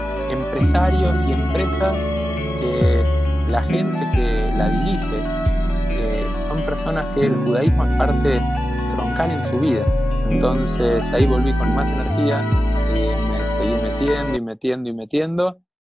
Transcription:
0.00 0.57 A1 loud
0.00 1.28 A3 medium
0.00 0.16 D4 medium
0.00 0.39 G4 medium
0.00 0.57 G4 medium
0.00 0.57 B4 medium
0.00 0.70 B4 medium
0.00 0.18 D5 loud
0.00 3.65 E5 medium
0.00 0.57 A5 medium
0.16 0.84 D4 medium
0.16 0.44 C#5 medium
0.40 0.70 G4 medium
0.40 0.64 D5 medium
0.59 2.39 D2 loud
0.59 2.37 D3 medium
0.59 0.96 E3 medium
0.59 0.96 A3 medium
0.59 0.97 C#4 medium
0.59 0.97 D4 medium
0.59 3.67 A4 medium
0.59 1.50 F#5 loud
0.59 3.66 C#6 medium
0.63 0.98 F#4 medium
0.84 1.48 C#4 medium
1.03 2.44 E3 medium
1.03 2.45 A3 medium
1.03 2.46 D4 medium
1.03 1.72 F#4 medium
1.08 1.13 F4 medium
1.14 2.50 F#4 medium
1.29 1.92 A3 medium
1.49 2.16 C#4 medium
1.49 1.96 E5 loud
1.73 2.81 F#4 medium
1.93 3.04 A3 medium
1.93 2.40 D5 medium
2.17 2.60 C#4 medium
2.37 2.63 C#2 medium
2.37 3.69 D3 medium
2.37 3.70 C#5 loud
2.61 2.81 D2 medium
2.61 3.24 C#4 medium
2.81 3.66 D2 loud
2.81 3.49 F#4 medium
3.05 3.79 A3 medium
3.25 3.79 C#4 medium
3.49 4.17 F#4 medium
3.68 4.41 E3 medium
3.68 4.12 E3 medium
3.68 4.41 G3 medium
3.68 4.42 B3 medium
3.68 4.42 D4 medium
3.68 7.19 E4 medium
3.68 4.43 F#4 medium
3.68 7.19 E5 medium
3.68 3.93 E5 medium
3.93 4.37 D4 medium
3.93 4.17 A5 loud
4.14 5.42 E1 loud
4.14 5.89 E3 medium
4.14 5.05 G5 loud
4.37 5.01 D4 medium
4.56 5.97 E3 medium
4.56 4.59 F#3 soft
4.56 5.99 B3 medium
4.56 5.99 D4 medium
4.60 6.00 F#3 medium
4.60 6.01 G3 medium
4.82 5.44 G3 medium
5.02 5.69 D4 medium
5.02 5.70 E5 loud
5.25 6.34 F#4 medium
5.46 7.19 E1 loud
5.46 6.57 G3 medium
5.70 6.14 D4 medium
5.70 7.19 D5 loud
5.90 7.32 E3 medium
6.14 6.78 D4 medium
6.34 7.02 F#4 medium
6.58 7.32 G3 medium
6.79 7.46 D4 medium
7.02 8.10 F#4 medium
7.21 7.65 B2 medium
7.21 7.94 D3 medium
7.21 7.94 A3 medium
7.21 7.95 B3 medium
7.21 7.95 C#4 medium
7.21 10.28 B4 medium
7.21 7.45 C#5 medium
7.21 10.28 A5 medium
7.25 7.31 E4 medium
7.32 7.99 F#4 medium
7.46 7.90 D4 medium
7.46 7.56 D5 medium
7.66 9.24 B1 medium
7.66 9.42 B2 medium
7.66 8.58 F#5 loud
7.90 8.55 D4 medium
8.09 9.50 D3 medium
8.09 9.51 A3 medium
8.09 9.51 B3 medium
8.09 9.52 C#4 medium
8.09 8.78 F#4 medium
8.13 9.52 F#4 medium
8.34 8.98 A3 medium
8.55 9.22 D4 medium
8.55 8.99 A5 loud
8.79 9.86 F#4 medium
8.99 10.10 A3 medium
8.99 9.46 F#5 loud
9.22 9.84 F#2 medium
9.22 9.67 D4 medium
9.43 10.41 B2 medium
9.43 10.76 C#5 loud
9.67 10.78 D4 medium
9.87 10.77 E1 loud
9.87 10.41 F#4 medium
10.11 10.41 A3 medium
10.30 11.03 E3 medium
10.30 11.90 E3 medium
10.30 10.38 F#3 medium
10.30 11.04 B3 medium
10.30 11.04 D4 medium
10.30 11.19 G#4 medium
10.30 11.19 E5 medium
10.34 11.07 G#3 medium
10.34 11.05 F#4 medium
10.55 11.29 F#4 medium
10.75 11.01 G#1 medium
10.75 11.19 G#3 medium
10.75 11.03 E5 medium
10.99 11.19 E1 medium
10.99 11.87 D4 medium
10.99 11.23 A5 loud
11.18 12.10 A1 loud
11.18 11.54 E3 medium
11.18 11.55 A3 medium
11.18 12.95 A3 medium
11.18 11.56 B3 medium
11.18 11.56 D4 medium
11.18 14.37 A4 medium
11.18 14.37 E5 medium
11.18 14.37 G5 medium
11.18 12.11 G5 loud
11.18 14.37 B5 medium
11.22 11.57 G4 medium
11.43 12.06 G4 medium
11.62 13.03 E3 medium
11.62 13.04 A3 medium
11.62 13.04 B3 medium
11.62 13.05 D4 medium
11.62 12.30 B4 medium
11.66 13.05 E4 medium
11.87 12.51 D4 medium
12.08 12.50 A2 loud
12.08 12.74 G4 medium
12.08 12.78 E5 medium
12.31 13.38 B4 medium
12.51 14.37 A1 loud
12.51 13.63 D4 medium
12.75 13.18 G4 medium
12.75 14.32 D5 loud
12.96 14.37 A3 medium
13.19 13.83 G4 medium
13.39 14.07 B4 medium
13.63 14.28 D4 medium
13.84 14.37 G4 medium
14.08 14.37 B4 medium
14.28 14.37 D4 medium
14.28 14.37 C#5 medium

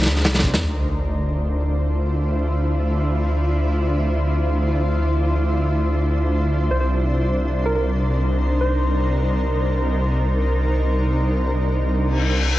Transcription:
0.00 0.59 D4 medium
0.00 0.59 D#4 medium
0.00 0.59 A#4 medium
0.00 0.59 C5 medium
0.00 snare medium
0.00 closed hi-hat medium
0.06 0.27 D2 medium
0.06 snare loud
0.06 closed hi-hat medium
0.16 snare soft
0.24 0.55 C2 loud
0.24 snare loud
0.24 closed hi-hat medium
0.34 snare medium
0.34 closed hi-hat medium
0.39 snare medium
0.39 closed hi-hat medium
0.43 kick medium
0.43 closed hi-hat medium
0.54 0.62 F2 medium
0.54 snare loud
0.54 closed hi-hat medium
0.63 6.69 D2 medium
0.63 12.58 D4 medium
0.63 6.67 E4 medium
0.63 6.67 F4 medium
0.63 12.58 C5 medium
0.63 sub drop medium
6.71 12.58 C2 medium
6.71 12.58 D#4 medium
6.71 12.58 A#4 medium
6.71 6.77 C5 medium
6.80 6.86 C5 medium
7.66 7.72 A#4 medium
7.75 7.81 A#4 medium
8.61 9.14 C5 medium
12.02 reverse cymbal medium

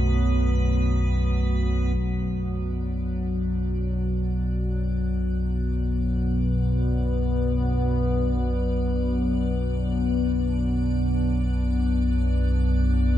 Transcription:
0.00 1.96 B1 medium
0.00 1.97 F#2 medium
0.00 13.18 B2 medium
0.00 13.18 F#3 medium
0.00 1.99 A3 medium
0.00 2.00 B3 medium
0.00 1.99 B4 medium
1.97 13.18 B1 medium
1.97 13.18 F#2 medium
1.97 13.18 D4 medium
1.97 13.18 D5 medium
4.16 13.18 B3 medium

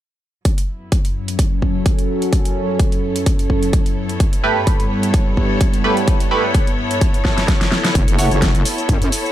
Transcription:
0.45 4.16 F#2 medium
0.45 4.16 F#3 medium
0.45 4.20 F#3 medium
0.45 4.16 C#4 medium
0.45 7.91 A4 medium
0.45 kick loud
0.45 closed hi-hat medium
0.58 9.31 E4 medium
0.58 closed hi-hat soft
0.76 9.31 B3 medium
0.92 kick loud
0.92 closed hi-hat medium
1.05 closed hi-hat soft
1.14 9.31 C#5 medium
1.28 closed hi-hat soft
1.39 kick loud
1.39 closed hi-hat medium
1.48 9.31 A4 medium
1.62 kick medium
1.86 kick loud
1.86 closed hi-hat medium
1.99 closed hi-hat soft
2.22 closed hi-hat soft
2.33 kick loud
2.33 closed hi-hat medium
2.45 closed hi-hat soft
2.79 kick loud
2.79 closed hi-hat medium
2.92 closed hi-hat soft
3.16 closed hi-hat soft
3.26 kick loud
3.26 closed hi-hat medium
3.39 closed hi-hat soft
3.50 kick medium
3.63 closed hi-hat soft
3.73 kick loud
3.73 closed hi-hat medium
3.86 closed hi-hat soft
4.09 closed hi-hat soft
4.20 7.95 G2 medium
4.20 7.91 G2 medium
4.20 7.91 G3 medium
4.20 7.91 B3 medium
4.20 kick loud
4.20 closed hi-hat medium
4.33 closed hi-hat soft
4.44 5.82 A3 medium
4.44 5.82 G4 medium
4.44 5.82 B4 loud
4.67 kick loud
4.67 closed hi-hat medium
4.80 closed hi-hat soft
5.03 closed hi-hat soft
5.14 kick loud
5.14 closed hi-hat medium
5.37 kick medium
5.61 kick loud
5.61 closed hi-hat medium
5.74 closed hi-hat soft
5.84 5.97 A3 medium
5.84 5.97 G4 medium
5.84 5.97 B4 loud
5.97 closed hi-hat soft
6.08 kick loud
6.08 closed hi-hat medium
6.20 closed hi-hat soft
6.31 6.44 A3 medium
6.31 6.44 G4 medium
6.31 6.44 B4 medium
6.54 kick loud
6.54 closed hi-hat medium
6.67 closed hi-hat soft
6.91 closed hi-hat soft
7.01 kick loud
7.01 closed hi-hat medium
7.14 closed hi-hat soft
7.25 kick medium
7.25 snare medium
7.38 snare medium
7.38 closed hi-hat soft
7.48 kick loud
7.48 snare medium
7.48 closed hi-hat medium
7.61 snare medium
7.61 closed hi-hat soft
7.72 snare medium
7.85 snare medium
7.85 closed hi-hat soft
7.95 8.06 F#1 medium
7.95 kick loud
7.95 closed hi-hat medium
7.95 shaker soft
8.08 8.29 F#1 medium
8.08 closed hi-hat medium
8.08 shaker soft
8.19 9.31 A3 medium
8.19 9.31 F#4 medium
8.19 9.31 C#5 loud
8.19 open hi-hat loud
8.19 shaker medium
8.31 8.64 F#1 medium
8.31 closed hi-hat soft
8.31 shaker soft
8.42 kick loud
8.42 snare loud
8.42 closed hi-hat medium
8.42 shaker soft
8.55 closed hi-hat soft
8.55 shaker soft
8.65 open hi-hat loud
8.65 shaker medium
8.78 closed hi-hat soft
8.78 shaker soft
8.89 9.11 F#2 loud
8.89 kick loud
8.89 closed hi-hat medium
8.89 shaker soft
9.02 closed hi-hat medium
9.02 shaker soft
9.12 open hi-hat loud
9.12 shaker medium
9.26 shaker soft

